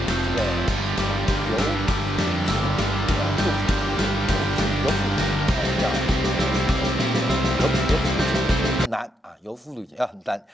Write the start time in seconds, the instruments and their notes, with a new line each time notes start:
Already playing: clean electric guitar F3 C4, string section F4 A4 D5 A5
0.07 fingered electric bass F1, overdriven electric guitar F2 C3 F3, clean electric guitar A3, glockenspiel G6, snare, ride
0.37 fingered electric bass F1, overdriven electric guitar F2 C3 F3, clean electric guitar C4, glockenspiel A6, ride
0.67 fingered electric bass G1, overdriven electric guitar G2 D3 G3, clean electric guitar G2, string section D4 G4 A#4 G5, kick, snare, crash
0.97 fingered electric bass G1, overdriven electric guitar G2 D3 G3, clean electric guitar G3, glockenspiel D6, snare, ride
1.28 fingered electric bass G1, overdriven electric guitar G2 D3 G3, clean electric guitar A#3, kick, snare, ride
1.57 fingered electric bass G1, overdriven electric guitar G2 D3 G3, clean electric guitar D4, glockenspiel E6, snare, ride
1.87 fingered electric bass G1, overdriven electric guitar G2 D3 G3, clean electric guitar G3, glockenspiel D6, kick, snare, ride
2.17 fingered electric bass F2, overdriven electric guitar G2 D3 G3, clean electric guitar D4, snare, ride
2.48 fingered electric bass G1, overdriven electric guitar G2 D3 G3, clean electric guitar A#3, glockenspiel E6, snare, ride
2.77 fingered electric bass G1, overdriven electric guitar G2 D3 G3, clean electric guitar D4, glockenspiel F6, snare, ride
3.08 fingered electric bass G1, overdriven electric guitar G2 D3 G3, clean electric guitar G2, kick, snare, ride
3.37 fingered electric bass G1, overdriven electric guitar G2 D3 G3, clean electric guitar G3, glockenspiel G6, snare, ride
3.68 fingered electric bass G1, overdriven electric guitar G2 D3 G3, clean electric guitar A#3, kick, snare, ride
3.98 fingered electric bass G1, overdriven electric guitar G2 D3 G3, clean electric guitar D4, glockenspiel F6, snare, ride
4.28 fingered electric bass G1, overdriven electric guitar G2 D3 G3, clean electric guitar G3, glockenspiel G6, kick, snare, ride
4.58 fingered electric bass G1, overdriven electric guitar G2 D3 G3, clean electric guitar D4, snare, ride
4.88 fingered electric bass G1, overdriven electric guitar G2 D3 G3, clean electric guitar A#3, glockenspiel G6, snare, ride
5.18 fingered electric bass G1, overdriven electric guitar G2 D3 G3, clean electric guitar D4, glockenspiel A#6, snare, ride
5.48 fingered electric bass C2, clean electric guitar C3, overdriven electric guitar C3 G3 C4, string section E4 C5, kick, snare, crash
5.63 snare
5.78 fingered electric bass C2, overdriven electric guitar C3 G3 C4, clean electric guitar G3, glockenspiel D6, snare
5.93 snare
6.07 fingered electric bass C2, overdriven electric guitar C3 G3 C4, clean electric guitar C4, kick, snare
6.24 snare
6.38 fingered electric bass C2, overdriven electric guitar C3 G3 C4, clean electric guitar E4, glockenspiel E6, snare
6.54 snare
6.68 fingered electric bass C2, overdriven electric guitar C3 G3 C4, clean electric guitar G3, glockenspiel D6, kick, snare
6.83 snare
6.98 fingered electric bass A#2, overdriven electric guitar C3 G3 C4, clean electric guitar E4, snare
7.14 snare
7.28 fingered electric bass C2, overdriven electric guitar C3 G3 C4, clean electric guitar C4, glockenspiel E6, snare
7.44 snare
7.58 fingered electric bass C2, overdriven electric guitar C3 G3 C4, clean electric guitar E4, glockenspiel F6, snare
7.74 snare
7.89 fingered electric bass C2, overdriven electric guitar C3 G3 C4, clean electric guitar C3, string section A4, kick, snare
8.04 snare
8.19 fingered electric bass C2, overdriven electric guitar C3 G3 C4, clean electric guitar G3, glockenspiel G6, snare
8.34 snare
8.49 fingered electric bass C2, overdriven electric guitar C3 G3 C4, clean electric guitar C4, kick, snare
8.64 snare
8.78 fingered electric bass C2, overdriven electric guitar C3 G3 C4, clean electric guitar E4, glockenspiel F6, snare